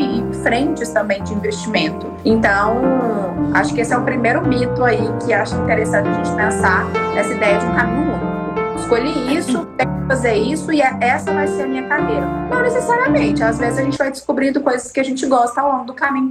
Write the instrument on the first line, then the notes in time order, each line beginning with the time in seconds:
grand piano
Already playing: G3 G4
0.12 C2
0.66 A#3 C4 D#4
1.20 F2
1.74 G3 A3 D#4 F4
2.29 A#1
2.65 G3 G4
2.82 F3 G#3 A#3 C4 D4 F4
3.35 F1 D3 D4
3.89 C3 G#3 A#3 C4 D4
4.43 B1 B2 B3
4.98 A#2 G#3 A#3 B3 D4
5.51 F1 F2 B2 B3
6.05 F3 G#3 B3 D4 F4
6.41 G3 G4
6.59 F2 A3
6.95 A3 A4
7.13 F3 G3 A3 D#4
7.48 F3 F4
7.67 C2
8.20 F3 G3 A3 D#4
8.56 A3 A4
8.75 A1
9.28 G3 A3 C4
9.81 D2 F#3
10.36 F#3 A#3 C4 D4
10.90 G2
11.27 G3 G4
11.44 G3 A#3 F4
11.93 E4
11.98 D2 D3 F3 F4
12.52 D#3 G3 A#3 D#4 F4
13.06 C2 D3 D4
13.59 C3 A#3 C4 D4 E4